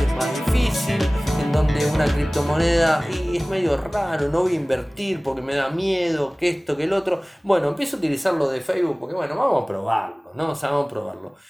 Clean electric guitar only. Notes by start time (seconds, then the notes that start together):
0.09 E4
0.21 E4
0.35 B3
0.47 A4
0.62 G4
0.74 C#5
0.88 E5
1.01 C#5
1.15 A4
1.28 A4
1.42 G4
1.54 A4
1.68 A4
1.80 B4
1.94 C#5
2.07 C#5
2.21 A4
2.33 A4
2.47 G4
2.60 A4
2.74 G4
2.86 C#5
3.00 E5
3.13 C#5
3.27 A4
3.39 A4
3.54 G4
3.66 A4
3.80 A4
3.93 B4
4.07 C#5
4.19 C#5
4.34 A4
4.46 A4
4.60 G4
4.73 A4
4.87 G4
4.99 C#5
5.13 E5
5.25 C#5
5.39 A4
5.52 A4
5.66 G4
5.78 A4
5.92 A4
6.04 B4
6.19 C#5
6.31 C#5
6.46 A4
6.58 A4
6.72 G4
6.84 A4
6.99 G4
7.11 C#5
7.25 E5
7.37 C#5
7.51 A4
7.64 A4
7.78 G4
7.91 A4
8.05 A4
8.17 B4
8.31 C#5
8.44 C#5
8.58 A4
8.70 A4
8.84 G4